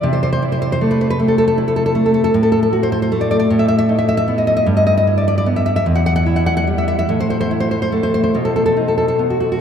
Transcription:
\new Staff \with { instrumentName = "Nylon-string guitar" } { \time 6/8 \key a \minor \tempo 4. = 50 << { r32 c''32 c''32 c''32 r32 c''32 c''32 c''32 r32 b'32 b'32 b'32 r32 a'32 a'32 a'32 r32 a'32 a'32 a'32 r32 a'32 a'32 a'32 | \key e \minor r32 a'32 a'32 a'32 r32 c''32 c''32 c''32 r32 d''32 d''32 d''32 r32 e''32 e''32 e''32 r32 e''32 e''32 e''32 r32 dis''32 dis''32 dis''32 | r32 dis''32 dis''32 dis''32 r32 d''32 d''32 d''32 r32 e''32 e''32 e''32 r32 fis''32 fis''32 fis''32 r32 fis''32 fis''32 fis''32 r32 e''32 e''32 e''32 | r32 c''32 c''32 c''32 r32 c''32 c''32 c''32 r32 c''32 c''32 c''32 r32 a'32 a'32 a'32 r32 a'32 a'32 a'32 r32 fis'32 fis'32 fis'32 | } \\ { c8 e'8 a8 a8 e'8 a8 | a,8 fis'8 a8 a,8 dis'8 b8 | g,8 e'8 b8 e,8 e'8 g8 | a,8 e'8 a8 b,8 dis'8 b8 | } >> }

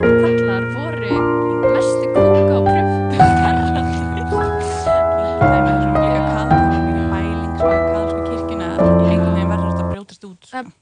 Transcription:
\new Staff \with { instrumentName = "Grand piano" } { \time 3/4 \key e \phrygian \tempo 4 = 54 << { bes,4 <d' f' bes'' c''' d''' f'''>4 <g, d' g'>4 | e,4 <e' gis' gis'' b'' e''' gis'''>4 <des, ees' des''>4 | e,4 <e' b' g'' d''' e''' b'''>4 <f, e' a'>4 | } \\ { bes'4. c''8 d''8 g''8 | fis''4. e''8 f''8 ees''8 | g''4 e''4 d''4 | } >> }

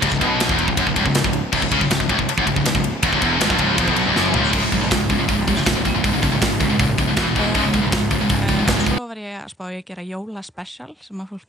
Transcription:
<<
  \new Staff \with { instrumentName = "Distorted electric guitar" } { \clef bass \time 4/4 \key cis \minor \tempo 4 = 160 cis,16 cis,16 b,8. e,8 cis,16 fis,16 cis,16 cis,16 cis,8 cis,8 r16 | cis,16 cis,16 cis16 cis,16 cis,16 cis,16 cis,16 cis,16 r16 fis,16 cis,16 cis,16 cis,16 cis,8 r16 | e,16 cis,16 e,8 gis,16 g,16 cis,8 e,16 b,8 cis,16 fis,8 cis,8 | <cis, gis, cis>16 <cis, gis,>16 <cis, gis,>16 <cis, gis,>16 <cis, gis,>8 <cis, gis,>16 <cis, gis,>16 <cis, gis,>8 <cis, gis,>16 <cis, gis,>16 <cis, gis,>16 <cis, gis,>16 <cis, gis,>16 <cis, gis,>16 |
<cis, gis,>16 <cis, gis,>16 <cis, gis,>16 <cis, gis,>16 <cis, gis,>8 <cis, gis,>16 <cis, gis,>16 <cis, gis,>8 <cis, gis,>16 <cis, gis,>16 <e, b, e>16 <e, b,>16 <e, b, e>16 <e, b,>16 | <cis, gis, cis>16 <cis, gis,>16 <cis, gis,>16 <cis, gis,>16 <cis, gis,>8 <cis, gis,>16 <cis, gis,>16 <cis, gis,>8 <cis, gis,>16 <cis, gis,>16 <cis, gis,>16 <cis, gis,>16 <cis, gis,>16 r16 | }
  \new Staff \with { instrumentName = "Distorted electric guitar" } { \clef bass \time 4/4 \key cis \minor cis,16 cis,16 b,8. e,8 cis,16 fis,16 cis,16 cis,16 cis,8 cis,8 r16 | cis,16 cis,16 cis16 cis,16 cis,16 cis,16 cis,16 cis,16 r16 fis,16 cis,16 cis,16 cis,16 cis,8 r16 | e,16 cis,16 e,8 gis,16 g,16 cis,8 e,16 b,8 cis,16 fis,8 cis,8 | <cis, gis, cis>16 <cis, gis,>16 <cis, gis,>16 <cis, gis,>16 <cis, gis,>8 <cis, gis,>16 <cis, gis,>16 <cis, gis,>8 <cis, gis,>16 <cis, gis,>16 <cis, gis,>16 <cis, gis,>16 <cis, gis,>16 <cis, gis,>16 |
<cis, gis,>16 <cis, gis,>16 <cis, gis,>16 <cis, gis,>16 <cis, gis,>8 <cis, gis,>16 <cis, gis,>16 <cis, gis,>8 <cis, gis,>16 <cis, gis,>16 <e, b, e>16 <e, b,>16 <e, b, e>16 <e, b,>16 | <cis, gis, cis>16 <cis, gis,>16 <cis, gis,>16 <cis, gis,>16 <cis, gis,>8 <cis, gis,>16 <cis, gis,>16 <cis, gis,>8 <cis, gis,>16 <cis, gis,>16 <cis, gis,>16 <cis, gis,>16 <cis, gis,>16 <cis, gis,>16 | }
  \new Staff \with { instrumentName = "Picked electric bass" } { \clef bass \time 4/4 \key cis \minor cis,,16 cis,,16 b,,8. e,,8 cis,,16 fis,,16 cis,,16 cis,,16 cis,,8 cis,,8 r16 | cis,,16 cis,,16 cis,16 cis,,16 cis,,16 cis,,16 cis,,16 cis,,16 r16 fis,,16 cis,,16 cis,,16 cis,,16 cis,,8 r16 | e,,16 cis,,16 e,,8 gis,,16 g,,16 cis,,8 e,,16 b,,8 cis,,16 fis,,8 cis,,8 | cis,,8 b,,8 cis,,8 cis,8 cis,,4 cis,,8 cis,,8 |
cis,,8 cis,,8 gis,,8 cis,8 cis,,8 cis,,8 e,,8 e,,8 | cis,,8 b,,8 cis,,8 cis,8 cis,,4 cis,,8 cis,,8 | }
  \new DrumStaff \with { instrumentName = "Drums" } \drummode { \time 4/4 <bd cymr>16 bd16 <bd cymr>8 <cymr sn>16 bd16 cymr16 bd16 <bd cymr>16 bd16 <bd cymr>16 bd16 <cymr sn>16 bd16 cymr8 | <cymc bd>16 bd16 <bd cymr>16 bd16 <cymr sn>16 bd16 <bd cymr>16 bd16 cymr16 bd16 <bd cymr>16 bd16 <cymr sn>16 bd16 cymr8 | <bd cymr>16 bd16 <bd cymr>8 <cymr sn>16 bd16 <bd cymr>8 <bd cymr>16 bd16 cymr8 sn8 tomfh8 | <cymc bd>8 <hho bd>8 <hho bd sn>8 <hho bd>8 <hho bd>8 <hho bd>8 <hho bd sn>8 <hho bd>8 |
<hho bd>8 <hho bd>8 <hho bd sn>8 <hho bd>8 <hho bd>8 <hho bd>8 <hho bd sn>8 <hho bd>8 | <hho bd>8 <hho bd>8 <hho bd sn>8 <hho bd>8 <hho bd>8 <hho bd>8 <hho bd sn>8 <hho bd>8 | }
>>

